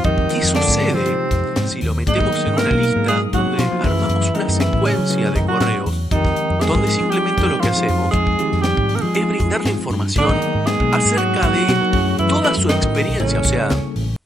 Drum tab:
HH |x-x-x-o-x-x-x-o-|x-x-x-x-x-x-x-o-|x-x-x-o-x-x-x-o-|x-x-x-x-x-x-x-o-|
SD |----o-----o-o---|----o-------o--o|----o-o--oo-o---|-o--o-o---o-o---|
BD |oo---o----o-----|oo---o----o---o-|-----o----o-----|oo---o----o-----|

HH |x-x-x-o-x-x-x-o-|x-x-x-x-x-x-x-o-|x-x-x-o-x-x-x-o-|
SD |---oo-------o---|----o-------o---|----o-o---o-o---|
BD |oo---o----o-----|oo---o----o---o-|-----o----o-----|